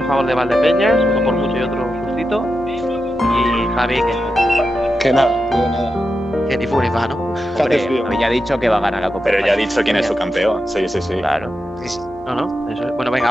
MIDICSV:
0, 0, Header, 1, 2, 480
1, 0, Start_track
1, 0, Key_signature, -2, "major"
1, 0, Tempo, 762389
1, 2014, Tempo, 778210
1, 2015, Time_signature, 12, 3, 24, 8
1, 3934, Tempo, 865801
1, 4414, Tempo, 937500
1, 6814, Tempo, 895522
1, 7565, End_track
2, 0, Start_track
2, 0, Title_t, "Grand piano"
2, 0, Program_c, 0, 0
2, 0, Control_c, 0, 64, 127
2, 0, Note_on_c, 0, 33, 49
2, 0, Note_on_c, 0, 53, 39
2, 0, Note_on_c, 0, 60, 45
2, 0, Note_on_c, 0, 65, 40
2, 0, Note_on_c, 0, 72, 76
2, 0, Note_on_c, 0, 74, 67
2, 94, Note_off_c, 0, 65, 0
2, 94, Note_on_c, 0, 65, 43
2, 236, Note_off_c, 0, 60, 0
2, 324, Note_off_c, 0, 74, 0
2, 324, Note_on_c, 0, 74, 76
2, 325, Note_off_c, 0, 72, 0
2, 332, Note_on_c, 0, 60, 47
2, 469, Note_off_c, 0, 65, 0
2, 541, Note_off_c, 0, 33, 0
2, 557, Note_on_c, 0, 72, 73
2, 562, Note_off_c, 0, 74, 0
2, 568, Note_on_c, 0, 33, 47
2, 710, Note_off_c, 0, 60, 0
2, 805, Note_off_c, 0, 53, 0
2, 805, Note_on_c, 0, 53, 43
2, 1054, Note_on_c, 0, 65, 42
2, 1195, Note_off_c, 0, 53, 0
2, 1301, Note_on_c, 0, 60, 37
2, 1440, Note_off_c, 0, 65, 0
2, 1534, Note_on_c, 0, 65, 41
2, 1681, Note_off_c, 0, 60, 0
2, 1770, Note_off_c, 0, 72, 0
2, 1779, Note_on_c, 0, 60, 41
2, 1918, Note_off_c, 0, 65, 0
2, 1992, Note_off_c, 0, 33, 0
2, 2011, Note_on_c, 0, 84, 87
2, 2018, Note_off_c, 0, 60, 0
2, 2021, Note_on_c, 0, 34, 55
2, 2023, Control_c, 0, 64, 0
2, 2133, Control_c, 0, 64, 127
2, 2255, Note_on_c, 0, 53, 38
2, 2480, Note_on_c, 0, 82, 72
2, 2493, Note_on_c, 0, 70, 43
2, 2495, Note_off_c, 0, 84, 0
2, 2639, Note_off_c, 0, 53, 0
2, 2727, Note_off_c, 0, 82, 0
2, 2731, Note_on_c, 0, 79, 80
2, 2740, Note_on_c, 0, 65, 48
2, 2875, Note_off_c, 0, 70, 0
2, 2972, Note_on_c, 0, 74, 47
2, 3119, Note_off_c, 0, 65, 0
2, 3205, Note_on_c, 0, 77, 67
2, 3209, Note_off_c, 0, 79, 0
2, 3214, Note_on_c, 0, 65, 46
2, 3353, Note_off_c, 0, 74, 0
2, 3427, Note_off_c, 0, 34, 0
2, 3444, Note_on_c, 0, 79, 79
2, 3445, Note_off_c, 0, 77, 0
2, 3450, Note_off_c, 0, 65, 0
2, 3455, Note_on_c, 0, 39, 48
2, 3460, Control_c, 0, 64, 0
2, 3558, Control_c, 0, 64, 127
2, 3707, Note_on_c, 0, 55, 39
2, 3945, Note_on_c, 0, 63, 35
2, 3945, Note_on_c, 0, 70, 39
2, 4082, Note_off_c, 0, 55, 0
2, 4151, Note_off_c, 0, 39, 0
2, 4151, Note_off_c, 0, 63, 0
2, 4151, Note_off_c, 0, 70, 0
2, 4166, Note_off_c, 0, 79, 0
2, 4166, Note_on_c, 0, 81, 67
2, 4173, Note_on_c, 0, 41, 41
2, 4180, Control_c, 0, 64, 0
2, 4290, Control_c, 0, 64, 127
2, 4420, Note_on_c, 0, 53, 33
2, 4662, Note_on_c, 0, 60, 28
2, 4663, Note_on_c, 0, 65, 36
2, 4797, Note_off_c, 0, 53, 0
2, 4875, Note_off_c, 0, 41, 0
2, 4876, Note_on_c, 0, 34, 40
2, 4879, Note_off_c, 0, 60, 0
2, 4879, Note_off_c, 0, 65, 0
2, 4892, Note_off_c, 0, 81, 0
2, 4892, Note_on_c, 0, 82, 64
2, 4905, Control_c, 0, 64, 0
2, 5001, Control_c, 0, 64, 127
2, 5155, Note_on_c, 0, 53, 32
2, 5395, Note_on_c, 0, 65, 33
2, 5532, Note_off_c, 0, 53, 0
2, 5631, Note_on_c, 0, 62, 36
2, 5767, Note_off_c, 0, 65, 0
2, 5863, Note_on_c, 0, 74, 35
2, 6006, Note_off_c, 0, 62, 0
2, 6103, Note_on_c, 0, 65, 34
2, 6243, Note_off_c, 0, 74, 0
2, 6308, Note_off_c, 0, 34, 0
2, 6341, Note_on_c, 0, 41, 34
2, 6485, Note_off_c, 0, 65, 0
2, 6587, Note_on_c, 0, 53, 36
2, 6721, Note_off_c, 0, 41, 0
2, 6817, Note_on_c, 0, 65, 31
2, 6962, Note_off_c, 0, 53, 0
2, 7064, Note_on_c, 0, 62, 32
2, 7197, Note_off_c, 0, 65, 0
2, 7305, Note_on_c, 0, 74, 33
2, 7441, Note_off_c, 0, 62, 0
2, 7530, Note_off_c, 0, 74, 0
2, 7531, Note_on_c, 0, 86, 58
2, 7533, Note_off_c, 0, 82, 0
2, 7538, Note_on_c, 0, 74, 45
2, 7539, Note_on_c, 0, 65, 30
2, 7565, Note_off_c, 0, 65, 0
2, 7565, Note_off_c, 0, 74, 0
2, 7565, Note_off_c, 0, 86, 0
2, 7565, End_track
0, 0, End_of_file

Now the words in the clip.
a favor de Valdepeñas, uno por mucho y otro justito. Y Javi, que no, Que nada, yo nada. que ni fu ni fa, ¿no? Hombre, había dicho que va a ganar la Copa Pero ya ha dicho quién es su campeón. Sí, sí, sí. Claro. No, no, eso es- Bueno, venga,